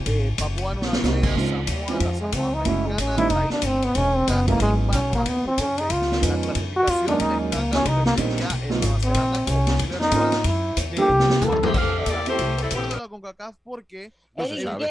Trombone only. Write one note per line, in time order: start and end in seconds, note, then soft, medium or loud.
1.91 2.04 E3 medium
2.02 2.20 F3 medium
2.21 2.36 G#3 medium
2.35 2.55 C4 medium
2.54 2.68 D#4 medium
2.66 2.88 E4 medium
2.87 3.01 G#3 medium
2.99 3.18 C#4 medium
3.18 3.32 E4 loud
3.31 3.51 D#4 medium
3.51 3.67 D4 medium
3.65 3.86 C4 medium
3.85 3.99 B3 medium
3.97 4.17 C#4 medium
4.16 4.30 C4 medium
4.29 4.48 B3 medium
4.49 4.60 A#3 medium
4.62 4.74 G#3 medium
4.94 5.12 C#4 medium
5.15 5.29 A#3 medium
5.27 5.46 B3 medium
5.47 5.61 C4 medium
5.60 5.81 C#4 medium
5.80 5.94 D#4 medium
5.92 6.24 F4 medium
6.76 6.91 F#4 loud
6.90 7.08 F4 medium
7.08 7.23 D4 medium
7.21 7.40 D#4 medium
7.41 7.55 F#3 soft
7.54 7.73 A#3 medium
7.74 7.89 C#4 medium
7.88 8.06 D#4 medium
8.06 8.14 A#3 medium
9.04 9.51 C4 medium
9.49 9.81 C#4 medium
10.00 10.48 D#4 loud
10.46 10.78 E4 medium
10.99 11.46 G4 loud
11.44 11.69 A4 medium